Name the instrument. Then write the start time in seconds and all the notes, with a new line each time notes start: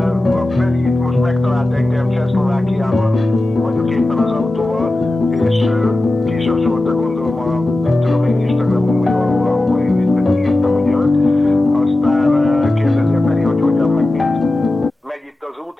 felt piano
Already playing: E2 B2 F#3 G3 B3 C#5 D5
0.25 E2 C#5
0.55 B2
0.85 B3
1.14 B2 B4
1.44 G3
1.75 B2
2.04 G3
2.33 F#3
2.63 G3
2.92 A2 C#5
3.13 B3 E4
3.33 A3
3.55 B3 E4
3.76 E3
3.97 B3 E4
4.18 A3 E5
4.39 B3 E4
4.58 A4
4.79 B3 E4
5.01 E3
5.20 B3 E4
5.39 A2 B4
5.61 B3 E4
5.83 A3 A4
6.03 B3 E4
6.25 E3
6.45 B3 E4
6.65 A3
6.85 B3 E4
7.25 B3 E4
7.46 E3
7.67 B3 E4
7.86 B2 D5
8.07 B3 D4
8.27 A3
8.47 B3 D4
8.67 F#3
8.88 B3 D4
9.06 A3 F#5
9.28 B3 D4
9.46 B4
9.67 B3 D4
9.88 F#3
10.07 B3 D4
10.26 G2 C#5
10.46 B3 D4
10.63 G3 B4
10.85 B3 D4
11.04 D3
11.24 B3 D4
11.44 G3
11.65 B3 D4
12.04 B3 D4
12.23 D3 D5
12.44 B3 D4
12.63 A2 E5
12.83 B3 C#4
13.03 E3
13.24 B3 C#4
13.44 A3
13.62 B3 C#4
13.82 E3
14.01 B3 C#4
14.20 G5
14.41 B3 C#4
14.62 A3
14.82 B3 C#4